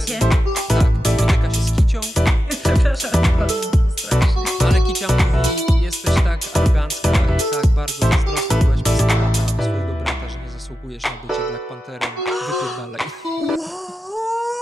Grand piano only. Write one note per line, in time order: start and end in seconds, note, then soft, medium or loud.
0.21 0.35 E4 medium
0.21 0.35 G4 medium
0.21 0.35 A4 medium
0.21 0.35 C5 medium
0.70 0.84 E4 loud
0.70 0.84 G4 medium
0.70 0.84 A4 medium
0.70 0.84 B4 loud
1.05 1.17 E4 medium
1.05 1.17 G4 medium
1.05 1.17 A4 medium
1.05 1.17 D5 loud
1.19 1.77 E4 medium
1.19 1.77 G4 medium
1.19 1.77 A4 medium
1.19 1.77 D5 medium
2.16 2.30 E4 medium
2.16 2.30 G4 medium
2.16 2.30 B4 medium
2.16 2.30 D5 medium
2.65 2.79 E4 loud
2.65 2.79 G4 medium
2.65 2.79 B4 medium
2.65 2.79 D5 loud
3.14 3.35 E4 medium
3.14 3.35 G4 medium
3.14 3.35 B4 medium
3.14 3.35 D5 loud
3.38 3.48 E4 medium
3.38 3.48 G4 medium
3.38 3.48 B4 medium
3.38 3.48 E5 medium
4.11 4.25 F#4 medium
4.11 4.25 A4 medium
4.11 4.25 B4 medium
4.11 4.25 D5 medium
4.60 4.74 F#4 loud
4.60 4.74 A4 medium
4.60 4.74 B4 medium
4.60 4.74 D5 loud
5.09 5.30 F#4 medium
5.09 5.30 A4 medium
5.09 5.30 B4 medium
5.09 5.30 D5 loud
5.33 5.47 F#4 medium
5.33 5.47 A4 medium
5.33 5.47 B4 medium
5.33 5.47 E5 medium
6.06 6.21 E4 medium
6.06 6.20 G4 medium
6.06 6.21 B4 medium
6.06 6.20 D5 medium
6.55 6.69 E4 loud
6.55 6.69 G4 medium
6.55 6.69 B4 medium
6.55 6.69 D5 loud
7.04 7.25 E4 medium
7.04 7.25 G4 medium
7.04 7.25 B4 medium
7.04 7.25 D5 loud
7.28 7.38 E4 medium
7.28 7.38 G4 medium
7.28 7.38 B4 medium
7.28 7.38 E5 medium
8.02 8.16 E4 medium
8.02 8.16 G4 medium
8.02 8.16 A4 medium
8.02 8.16 C5 medium
8.50 8.64 E4 loud
8.50 8.64 G4 medium
8.50 8.64 A4 medium
8.50 8.64 B4 loud
8.85 8.97 E4 medium
8.85 8.97 G4 medium
8.85 8.97 A4 medium
8.85 8.97 D5 loud
8.99 9.57 E4 medium
8.99 9.57 G4 medium
8.99 9.57 A4 medium
8.99 9.57 D5 medium
9.59 11.27 E4 medium
9.59 11.27 G4 medium
9.59 11.27 B4 medium
9.59 11.27 D5 medium
11.29 13.46 F#4 medium
11.29 13.46 A4 medium
11.29 13.46 B4 medium
11.29 13.46 D5 medium
13.49 13.56 E4 medium
13.49 13.56 G4 medium
13.49 13.56 B4 medium
13.49 13.56 D5 medium